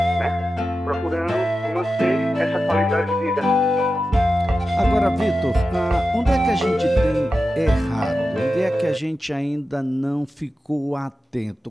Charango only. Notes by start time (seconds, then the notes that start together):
Already playing: A4 C5 F5
0.21 A4 C5 F5
0.39 C5 F5
0.56 A4 C5 F5
0.92 A4 C5 F5
1.11 C5 F5
1.28 E4 A4 C5 E5 A5
1.63 E4 A4 E5 A5
1.81 E4 A4 A5
1.99 E4 A4 C5 E5 A5
2.35 E4 A4 E5 A5
2.52 E4 A4 A5
2.70 G4 B4 D5 G5 B5
3.07 B4 D5 G5 B5
3.26 B4 D5 B5
3.42 G4 B4 D5 G5 B5
3.77 B4 D5 G5 B5
3.95 B4 D5 B5
4.12 A4 C5 F5
4.48 A4 C5 F5
4.66 C5 F5
4.83 A4 C5 F5
5.18 A4 C5 F5
5.37 C5 F5
5.54 A4 C5 F5
5.89 A4 C5 F5
6.09 C5 F5
6.25 A4 C5 F5
6.60 A4 C5 F5
6.78 C5 F5
6.96 E4 A4 C5 E5 A5
7.31 E4 A4 E5 A5
7.48 E4 A4 A5
7.66 E4 A4 C5 E5 A5
8.02 E4 A4 E5 A5
8.18 E4 A4 A5
8.35 E4 A4 C5 E5 A5
8.72 E4 A4 E5 A5
8.91 E4 A4 A5